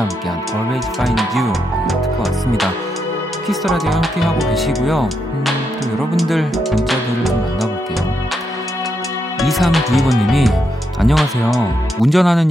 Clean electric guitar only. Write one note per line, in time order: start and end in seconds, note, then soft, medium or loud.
4.22 4.39 D#4 medium
4.22 4.39 B4 medium
4.40 4.57 C#4 medium
4.40 4.57 A4 medium
4.58 5.61 A3 medium
4.58 5.61 F#4 medium
9.39 9.74 E4 medium
9.39 9.73 C#5 medium
9.75 9.92 D4 medium
9.75 9.92 B4 medium
9.93 10.10 C#4 medium
9.93 10.10 A4 medium
10.11 10.28 B3 medium
10.11 10.28 G4 medium
10.29 10.63 A3 medium
10.29 10.63 F#4 medium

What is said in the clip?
함께한 Always Find You 네, 듣고 왔습니다. 키스 라디오 함께 하고 계시고요. 음, 또 여러분들 문자들을 좀 만나볼게요. 2392번님이 안녕하세요. 운전하는